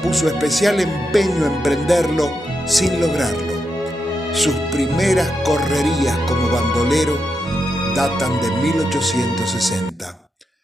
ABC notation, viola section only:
X:1
M:6/8
L:1/8
Q:3/8=49
K:E
V:1 name="Viola section"
c3 B3 | G3 G3 | [K:C#dor] B c B4 | A6 |]